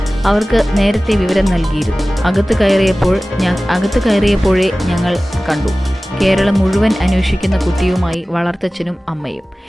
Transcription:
Already playing: analog synth bass F1, string section G#3 D#4 A#4 G5, grand piano D#4 G4 G#4 A#4
0.06 snare, closed hi-hat, open hi-hat, tambourine
0.24 analog synth bass F1, closed hi-hat
0.32 snare
0.41 closed hi-hat, tambourine
0.49 analog synth bass F1, grand piano D#4 G4 G#4 A#4
0.59 snare, closed hi-hat
0.66 grand piano D#4 G4 G#4 A#4
0.75 analog synth bass F1, grand piano D#4 G4 G#4 A#4, synth pluck F5, closed hi-hat, tambourine
0.94 kick, closed hi-hat
1.04 snare
1.09 analog synth bass F1, grand piano D#4 G4 G#4, kick, snare, closed hi-hat, tambourine
1.14 grand piano A#4
1.29 snare, closed hi-hat
1.38 analog synth bass F1
1.46 synth pluck A#5, closed hi-hat, tambourine
1.56 snare
1.64 analog synth bass F1, synth pluck C6, closed hi-hat
1.82 kick, closed hi-hat, tambourine
1.89 analog synth bass F1, grand piano D#4 G4 G#4 A#4
1.99 snare, closed hi-hat
2.07 grand piano D#4 G4 G#4 A#4
2.16 analog synth bass A#1, string section D#3 C#4 C5, grand piano C#4 D#4 G#4 C5, snare, closed hi-hat, tambourine
2.34 kick, closed hi-hat
2.49 analog synth bass A#1, grand piano C#4 D#4 G#4, kick, snare, closed hi-hat, tambourine
2.54 grand piano C5
2.61 snare
2.69 snare, closed hi-hat
2.78 analog synth bass A#1, closed hi-hat
2.87 snare, closed hi-hat, open hi-hat, tambourine
3.04 analog synth bass A#1, closed hi-hat
3.13 snare
3.22 closed hi-hat, tambourine
3.30 analog synth bass A#1, grand piano C#4 D#4 G#4 C5
3.40 snare, closed hi-hat
3.47 grand piano C#4 D#4 G#4 C5
3.56 analog synth bass A#1, grand piano C#4 D#4 G#4 C5, snare, closed hi-hat, tambourine
3.75 closed hi-hat, noise sweep
3.84 snare, closed hi-hat, tambourine
3.90 analog synth bass A#1, grand piano C#4 D#4 G#4, snare, closed hi-hat, tambourine
3.95 grand piano C5
4.01 snare, closed hi-hat, tambourine
4.09 snare, closed hi-hat
4.19 analog synth bass A#1
4.27 snare, closed hi-hat, tambourine
4.36 snare
4.45 analog synth bass A#1, closed hi-hat
4.54 snare
4.62 closed hi-hat, tambourine
4.70 analog synth bass F1, grand piano C#4 D#4 G#4 C5
4.80 snare, closed hi-hat
4.88 grand piano C#4 D#4 G#4 C5, snare
4.96 analog synth bass A#1, grand piano D4 D#4 F4 A#4, snare, closed hi-hat, tambourine
5.06 snare
5.15 string section F3 A#4 D5, kick, closed hi-hat, crash
5.30 analog synth bass C2, grand piano D4 D#4 F4, kick, snare, closed hi-hat, tambourine
5.35 grand piano A#4
5.42 snare
5.50 snare, closed hi-hat
5.59 analog synth bass C2, closed hi-hat
5.68 snare, closed hi-hat, open hi-hat, tambourine
5.85 analog synth bass C2, closed hi-hat
5.94 snare
6.03 closed hi-hat, tambourine
6.11 analog synth bass C2, grand piano D4 D#4 F4 A#4
6.20 snare, closed hi-hat
6.28 grand piano D4 D#4 F4 A#4
6.37 analog synth bass C2, grand piano D4 D#4 F4 A#4, synth pluck C5, closed hi-hat, open hi-hat, tambourine
6.55 kick, closed hi-hat
6.64 snare
6.70 analog synth bass C2, grand piano D4 D#4 F4, kick, snare, closed hi-hat, tambourine
6.75 grand piano A#4
6.90 snare, closed hi-hat
6.99 analog synth bass C2
7.07 synth pluck F5, closed hi-hat, tambourine
7.17 snare
7.26 analog synth bass C2, closed hi-hat
7.43 kick, closed hi-hat, tambourine
7.51 analog synth bass C2, grand piano D4 D#4 F4 A#4, synth pluck D#5
7.61 snare, closed hi-hat
7.68 grand piano D4 D#4 F4 A#4
7.77 analog synth bass C2, grand piano C#4 F4 F#4 G#4, synth pluck F5, snare, closed hi-hat, open hi-hat, tambourine
7.87 snare
7.96 string section F#3 C#4 G#4 F5, kick, closed hi-hat
8.11 grand piano C#4

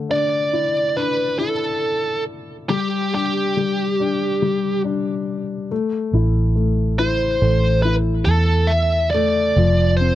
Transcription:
Already playing: grand piano D3 A3
0.09 grand piano D4, lead electric guitar D5
0.53 grand piano E4
0.96 grand piano D4, lead electric guitar B4
1.39 grand piano E4, lead electric guitar A4
2.70 grand piano G3, lead electric guitar G4
3.14 grand piano D4, lead electric guitar G4
3.57 grand piano G3
4.00 grand piano D4
4.42 grand piano G3
4.84 grand piano D4
5.71 grand piano A3
6.13 fingered electric bass A1, grand piano E4
6.56 grand piano A3
6.99 grand piano E4, lead electric guitar C5
7.42 fingered electric bass A1, grand piano A3
7.82 grand piano E4, lead electric guitar B4
8.25 fingered electric bass E2, lead electric guitar A4
8.67 lead electric guitar E5
9.10 grand piano A3, lead electric guitar D5
9.56 fingered electric bass F1, grand piano F3
9.97 grand piano C4, lead electric guitar C5

